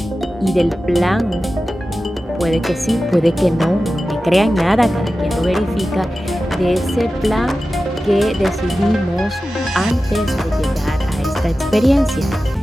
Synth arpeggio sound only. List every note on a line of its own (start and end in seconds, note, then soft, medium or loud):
0.11 0.16 C4 medium
0.23 0.32 C4 medium
0.47 0.53 C4 medium
0.60 0.68 C4 medium
0.84 0.89 C4 medium
0.95 1.04 C4 medium
1.20 1.25 C4 medium
1.32 1.41 C4 medium
1.44 1.49 C4 medium
1.57 1.65 D#4 medium
1.68 1.77 G#4 loud
1.81 1.92 G#5 medium
1.92 2.04 G#4 medium
2.05 2.13 G#4 medium
2.29 2.37 D4 medium
2.41 2.50 A#3 medium
2.65 2.74 D4 medium
2.77 2.86 A#3 medium
3.02 3.10 D4 medium
3.13 3.22 A#3 medium
3.37 3.46 D4 medium
3.50 3.58 A#3 medium
3.74 3.83 D4 medium
3.86 3.95 A#3 medium
4.10 4.19 D4 medium
4.22 4.31 A#3 medium
4.47 4.55 D4 medium
4.58 4.67 A#3 medium
4.82 4.92 D4 medium
4.95 5.03 A#3 medium
5.19 5.28 D4 medium
5.31 5.40 A#3 medium
5.55 5.64 D4 medium
5.68 5.76 A#3 medium
5.92 6.00 D4 medium
6.04 6.13 C4 medium
6.28 6.37 F4 medium
6.40 6.49 C4 medium
6.65 6.73 F4 medium
6.76 6.85 C4 medium
7.00 7.09 F4 medium
7.13 7.21 C4 medium
7.37 7.46 F4 medium
7.49 7.58 C4 medium
7.73 7.82 F4 medium
7.86 7.94 C4 medium
8.10 8.18 F4 medium
8.22 8.30 C4 medium
8.46 8.55 F4 medium
8.58 8.67 C4 medium
8.82 8.91 F4 medium
8.94 9.03 C4 medium
9.18 9.27 G#5 medium
9.31 9.39 G#5 medium
9.55 9.66 C4 medium
9.67 9.79 G#5 loud
9.91 10.00 C4 medium
9.91 10.00 C5 medium
10.15 10.24 D#4 medium
10.15 10.24 D#5 medium
10.28 10.36 C4 medium
10.28 10.36 C5 medium
10.52 10.60 D#4 medium
10.52 10.60 D#5 medium
10.63 10.72 C4 medium
10.63 10.72 C5 medium
10.88 10.96 D#4 medium
10.88 10.97 D#5 medium
11.00 11.08 C4 medium
11.00 11.08 C5 medium
11.24 11.33 D#4 medium
11.24 11.33 D#5 medium
11.36 11.45 C4 medium
11.36 11.45 C5 medium
11.60 11.69 D#4 medium
11.60 11.69 D#5 medium
11.73 11.81 C4 medium
11.73 11.81 C5 medium
11.97 12.05 D#4 medium
11.97 12.05 D#5 medium
12.09 12.18 C4 medium
12.09 12.18 C5 medium
12.33 12.42 D#4 medium
12.33 12.42 D#5 medium
12.45 12.54 C4 medium
12.45 12.54 C5 medium